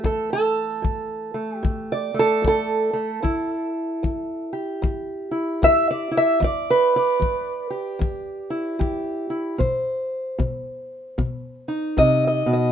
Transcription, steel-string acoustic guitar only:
0, 0, Header, 1, 2, 480
1, 0, Start_track
1, 0, Key_signature, 1, "minor"
1, 0, Tempo, 798935
1, 23, Time_signature, 4, 2, 24, 8
1, 3863, Tempo, 791557
1, 7674, End_track
2, 0, Start_track
2, 0, Title_t, "Steel-string acoustic guitar"
2, 0, Program_c, 0, 25
2, 0, Note_on_c, 0, 52, 48
2, 0, Note_on_c, 0, 57, 45
2, 21, Note_on_c, 0, 45, 70
2, 32, Note_on_c, 0, 69, 80
2, 188, Note_off_c, 0, 69, 0
2, 197, Note_on_c, 0, 69, 97
2, 468, Note_off_c, 0, 45, 0
2, 493, Note_on_c, 0, 45, 64
2, 799, Note_off_c, 0, 57, 0
2, 806, Note_on_c, 0, 57, 44
2, 936, Note_off_c, 0, 69, 0
2, 936, Note_on_c, 0, 67, 97
2, 945, Note_off_c, 0, 45, 0
2, 977, Note_on_c, 0, 45, 68
2, 1154, Note_on_c, 0, 74, 77
2, 1280, Note_off_c, 0, 57, 0
2, 1287, Note_on_c, 0, 57, 48
2, 1310, Note_off_c, 0, 67, 0
2, 1317, Note_on_c, 0, 69, 92
2, 1427, Note_off_c, 0, 45, 0
2, 1454, Note_on_c, 0, 45, 66
2, 1472, Note_off_c, 0, 69, 0
2, 1487, Note_on_c, 0, 69, 106
2, 1755, Note_off_c, 0, 57, 0
2, 1762, Note_on_c, 0, 57, 49
2, 1790, Note_off_c, 0, 74, 0
2, 1905, Note_off_c, 0, 45, 0
2, 1937, Note_on_c, 0, 40, 73
2, 1938, Note_off_c, 0, 57, 0
2, 1941, Note_on_c, 0, 64, 50
2, 1946, Note_off_c, 0, 52, 0
2, 2387, Note_off_c, 0, 40, 0
2, 2420, Note_on_c, 0, 40, 71
2, 2718, Note_off_c, 0, 69, 0
2, 2720, Note_on_c, 0, 67, 49
2, 2867, Note_off_c, 0, 40, 0
2, 2896, Note_on_c, 0, 40, 67
2, 3185, Note_off_c, 0, 64, 0
2, 3192, Note_on_c, 0, 64, 46
2, 3344, Note_off_c, 0, 40, 0
2, 3376, Note_on_c, 0, 40, 65
2, 3388, Note_on_c, 0, 76, 123
2, 3545, Note_off_c, 0, 76, 0
2, 3548, Note_on_c, 0, 74, 77
2, 3666, Note_off_c, 0, 64, 0
2, 3673, Note_on_c, 0, 64, 49
2, 3705, Note_off_c, 0, 74, 0
2, 3709, Note_on_c, 0, 76, 90
2, 3822, Note_off_c, 0, 40, 0
2, 3834, Note_off_c, 0, 64, 0
2, 3836, Note_off_c, 0, 67, 0
2, 3845, Note_on_c, 0, 40, 80
2, 3865, Note_off_c, 0, 76, 0
2, 3870, Note_on_c, 0, 74, 77
2, 4029, Note_on_c, 0, 71, 91
2, 4177, Note_off_c, 0, 74, 0
2, 4185, Note_on_c, 0, 74, 87
2, 4299, Note_off_c, 0, 40, 0
2, 4328, Note_on_c, 0, 40, 69
2, 4633, Note_off_c, 0, 71, 0
2, 4636, Note_on_c, 0, 67, 47
2, 4781, Note_off_c, 0, 40, 0
2, 4810, Note_on_c, 0, 40, 64
2, 5120, Note_on_c, 0, 64, 46
2, 5262, Note_off_c, 0, 40, 0
2, 5290, Note_off_c, 0, 67, 0
2, 5295, Note_on_c, 0, 40, 70
2, 5298, Note_on_c, 0, 67, 41
2, 5596, Note_off_c, 0, 64, 0
2, 5603, Note_on_c, 0, 64, 44
2, 5744, Note_off_c, 0, 40, 0
2, 5759, Note_off_c, 0, 67, 0
2, 5760, Note_off_c, 0, 64, 0
2, 5775, Note_on_c, 0, 47, 76
2, 5777, Note_off_c, 0, 74, 0
2, 5780, Note_on_c, 0, 72, 46
2, 6223, Note_off_c, 0, 47, 0
2, 6261, Note_on_c, 0, 47, 72
2, 6706, Note_off_c, 0, 47, 0
2, 6742, Note_on_c, 0, 47, 68
2, 7047, Note_on_c, 0, 63, 45
2, 7186, Note_off_c, 0, 47, 0
2, 7219, Note_off_c, 0, 72, 0
2, 7221, Note_on_c, 0, 48, 59
2, 7230, Note_on_c, 0, 75, 108
2, 7385, Note_off_c, 0, 75, 0
2, 7407, Note_on_c, 0, 75, 84
2, 7518, Note_off_c, 0, 48, 0
2, 7520, Note_on_c, 0, 47, 70
2, 7553, Note_off_c, 0, 75, 0
2, 7563, Note_on_c, 0, 75, 84
2, 7674, Note_off_c, 0, 47, 0
2, 7674, Note_off_c, 0, 63, 0
2, 7674, Note_off_c, 0, 75, 0
2, 7674, End_track
0, 0, End_of_file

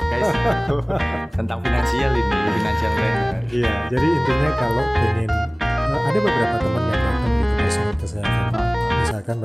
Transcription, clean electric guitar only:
0, 0, Header, 1, 2, 480
1, 0, Start_track
1, 0, Tempo, 329489
1, 19, Time_signature, 4, 2, 24, 8
1, 13277, End_track
2, 0, Start_track
2, 0, Title_t, "Clean electric guitar"
2, 0, Program_c, 0, 27
2, 493, Note_on_c, 0, 58, 65
2, 507, Note_on_c, 0, 67, 75
2, 508, Note_on_c, 0, 63, 61
2, 834, Note_off_c, 0, 58, 0
2, 836, Note_off_c, 0, 63, 0
2, 839, Note_off_c, 0, 67, 0
2, 1454, Note_on_c, 0, 58, 82
2, 1465, Note_on_c, 0, 63, 62
2, 1465, Note_on_c, 0, 67, 90
2, 1795, Note_off_c, 0, 58, 0
2, 1796, Note_off_c, 0, 63, 0
2, 1799, Note_off_c, 0, 67, 0
2, 2408, Note_on_c, 0, 60, 86
2, 2411, Note_on_c, 0, 65, 81
2, 2422, Note_on_c, 0, 68, 81
2, 2751, Note_off_c, 0, 60, 0
2, 2754, Note_off_c, 0, 65, 0
2, 2755, Note_off_c, 0, 68, 0
2, 3372, Note_on_c, 0, 60, 72
2, 3386, Note_on_c, 0, 65, 56
2, 3386, Note_on_c, 0, 68, 82
2, 3715, Note_off_c, 0, 60, 0
2, 3717, Note_off_c, 0, 65, 0
2, 3720, Note_off_c, 0, 68, 0
2, 4328, Note_on_c, 0, 58, 75
2, 4337, Note_on_c, 0, 63, 73
2, 4348, Note_on_c, 0, 67, 69
2, 4671, Note_off_c, 0, 58, 0
2, 4676, Note_off_c, 0, 63, 0
2, 4679, Note_off_c, 0, 67, 0
2, 5294, Note_on_c, 0, 58, 81
2, 5307, Note_on_c, 0, 63, 69
2, 5310, Note_on_c, 0, 67, 95
2, 5635, Note_off_c, 0, 58, 0
2, 5638, Note_off_c, 0, 63, 0
2, 5642, Note_off_c, 0, 67, 0
2, 6251, Note_on_c, 0, 60, 73
2, 6267, Note_on_c, 0, 65, 53
2, 6269, Note_on_c, 0, 68, 76
2, 6595, Note_off_c, 0, 60, 0
2, 6597, Note_off_c, 0, 65, 0
2, 6601, Note_off_c, 0, 68, 0
2, 7213, Note_on_c, 0, 60, 70
2, 7218, Note_on_c, 0, 65, 64
2, 7228, Note_on_c, 0, 68, 61
2, 7553, Note_off_c, 0, 60, 0
2, 7557, Note_off_c, 0, 65, 0
2, 7558, Note_off_c, 0, 68, 0
2, 8169, Note_on_c, 0, 58, 81
2, 8174, Note_on_c, 0, 63, 62
2, 8183, Note_on_c, 0, 67, 76
2, 8511, Note_off_c, 0, 58, 0
2, 8514, Note_off_c, 0, 63, 0
2, 8515, Note_off_c, 0, 67, 0
2, 9133, Note_on_c, 0, 58, 75
2, 9146, Note_on_c, 0, 63, 62
2, 9146, Note_on_c, 0, 67, 86
2, 9474, Note_off_c, 0, 58, 0
2, 9476, Note_off_c, 0, 63, 0
2, 9479, Note_off_c, 0, 67, 0
2, 10092, Note_on_c, 0, 60, 73
2, 10098, Note_on_c, 0, 65, 70
2, 10109, Note_on_c, 0, 68, 78
2, 10431, Note_off_c, 0, 60, 0
2, 10435, Note_off_c, 0, 65, 0
2, 10437, Note_off_c, 0, 68, 0
2, 11051, Note_on_c, 0, 60, 74
2, 11057, Note_on_c, 0, 65, 63
2, 11068, Note_on_c, 0, 68, 58
2, 11390, Note_off_c, 0, 60, 0
2, 11394, Note_off_c, 0, 65, 0
2, 11397, Note_off_c, 0, 68, 0
2, 12011, Note_on_c, 0, 58, 82
2, 12022, Note_on_c, 0, 63, 77
2, 12024, Note_on_c, 0, 67, 102
2, 12351, Note_off_c, 0, 58, 0
2, 12354, Note_off_c, 0, 63, 0
2, 12356, Note_off_c, 0, 67, 0
2, 12971, Note_on_c, 0, 58, 74
2, 12984, Note_on_c, 0, 63, 54
2, 12988, Note_on_c, 0, 67, 82
2, 13277, Note_off_c, 0, 58, 0
2, 13277, Note_off_c, 0, 63, 0
2, 13277, Note_off_c, 0, 67, 0
2, 13277, End_track
0, 0, End_of_file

